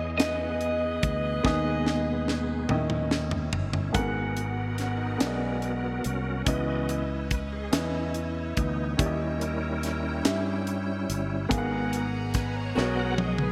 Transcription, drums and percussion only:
0.20 snare loud
0.20 closed hi-hat medium
0.61 closed hi-hat soft
1.03 kick medium
1.03 closed hi-hat soft
1.45 kick loud
1.45 snare soft
1.86 snare medium
2.28 snare medium
2.69 mid tom medium
2.90 mid tom medium
3.11 snare medium
3.31 floor tom medium
3.53 floor tom medium
3.73 floor tom medium
3.94 kick medium
3.94 closed hi-hat medium
4.37 closed hi-hat soft
4.78 snare soft
4.78 closed hi-hat soft
5.20 snare medium
5.20 closed hi-hat medium
5.62 closed hi-hat soft
6.04 closed hi-hat medium
6.46 kick medium
6.46 closed hi-hat medium
6.89 closed hi-hat medium
7.31 kick medium
7.31 closed hi-hat soft
7.73 snare loud
7.73 closed hi-hat medium
8.14 closed hi-hat soft
8.57 kick medium
8.57 closed hi-hat medium
8.99 kick loud
8.99 closed hi-hat medium
9.41 closed hi-hat medium
9.83 snare soft
9.83 closed hi-hat medium
10.25 snare loud
10.25 closed hi-hat medium
10.67 closed hi-hat soft
11.10 closed hi-hat medium
11.51 kick loud
11.51 closed hi-hat medium
11.93 closed hi-hat medium
12.34 kick medium
12.34 snare soft
12.34 closed hi-hat medium
12.78 snare soft
13.18 high tom medium
13.38 mid tom medium

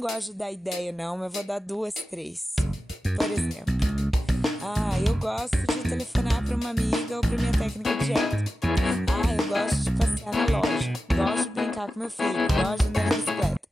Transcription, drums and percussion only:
0.09 closed hi-hat medium
0.72 closed hi-hat medium
1.34 closed hi-hat medium
1.96 closed hi-hat medium
2.58 kick loud
2.58 closed hi-hat medium
2.73 closed hi-hat soft
2.90 closed hi-hat medium
3.05 closed hi-hat soft
3.20 snare loud
3.36 closed hi-hat soft
3.51 closed hi-hat medium
3.67 closed hi-hat soft
3.82 kick medium
3.82 closed hi-hat medium
3.98 closed hi-hat soft
4.13 kick medium
4.13 closed hi-hat medium
4.29 kick medium
4.29 closed hi-hat medium
4.44 snare loud
4.60 closed hi-hat soft
4.75 closed hi-hat medium
4.91 snare soft
4.91 closed hi-hat soft
5.06 kick loud
5.06 closed hi-hat medium
5.21 closed hi-hat soft
5.38 closed hi-hat medium
5.53 kick medium
5.53 closed hi-hat soft
5.69 snare loud
5.85 closed hi-hat medium
6.00 closed hi-hat medium
6.15 kick medium
6.15 closed hi-hat medium
6.30 kick medium
6.30 closed hi-hat medium
6.46 closed hi-hat soft
6.62 closed hi-hat medium
6.77 closed hi-hat medium
6.93 snare medium
7.08 closed hi-hat soft
7.23 kick medium
7.23 closed hi-hat medium
7.38 snare soft
7.38 closed hi-hat soft
7.53 kick loud
7.53 closed hi-hat medium
7.69 closed hi-hat soft
7.85 closed hi-hat medium
8.00 closed hi-hat soft
8.16 snare loud
8.31 closed hi-hat medium
8.46 closed hi-hat medium
8.62 closed hi-hat soft
8.77 kick medium
8.77 closed hi-hat medium
8.92 closed hi-hat medium
9.08 kick medium
9.08 closed hi-hat medium
9.23 kick medium
9.23 closed hi-hat medium
9.39 snare loud
9.54 closed hi-hat soft
9.70 closed hi-hat medium
9.86 closed hi-hat soft
10.01 kick medium
10.01 closed hi-hat medium
10.17 closed hi-hat soft
10.33 closed hi-hat medium
10.48 kick medium
10.48 closed hi-hat soft
10.63 snare loud
10.79 closed hi-hat soft
10.95 closed hi-hat medium
11.10 kick medium
11.10 closed hi-hat soft
12.49 kick loud
12.49 closed hi-hat medium
12.65 closed hi-hat soft
12.80 kick medium
12.80 closed hi-hat medium
12.95 closed hi-hat soft
13.11 snare loud
13.26 closed hi-hat medium
13.42 closed hi-hat medium

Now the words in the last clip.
gosto de dar ideia, não, mas vou dar duas, três. Por exemplo, ah, eu gosto de telefonar para uma amiga ou para minha técnica de dieta. Ah, eu gosto de passear na loja, gosto de brincar com meu filho, gosto de andar de bicicleta,